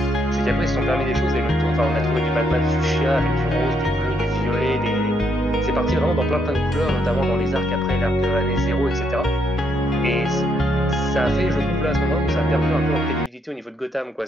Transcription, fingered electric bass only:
0.00 0.45 C#2 medium
0.49 1.13 G#1 medium
1.16 1.48 C#2 medium
1.50 2.47 D#2 medium
2.51 3.15 D#2 medium
3.19 3.82 A#1 medium
3.86 4.19 F#1 medium
4.19 5.16 G#1 medium
5.20 5.84 G#1 medium
5.89 6.57 D#2 medium
6.55 6.87 F1 medium
6.89 7.86 F#1 medium
7.90 8.54 F#1 medium
8.57 9.21 C#2 medium
9.25 9.59 B1 medium
9.59 10.56 C#2 medium
10.60 11.24 C#2 medium
11.27 11.91 G#1 medium
11.94 12.26 C#2 medium
12.27 13.25 D#2 medium

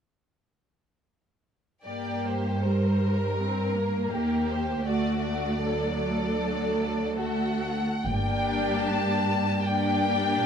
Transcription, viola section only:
1.86 2.62 A#3 soft
2.65 3.40 G3 soft
3.40 3.76 C4 soft
3.75 4.88 A#3 soft
4.86 5.60 A3 soft
5.62 6.39 F#3 soft
6.40 7.18 F#3 soft
7.21 7.85 A3 soft
8.06 9.62 A#3 soft
8.06 9.62 D4 soft
9.66 10.45 A#3 soft
9.66 10.45 D4 soft

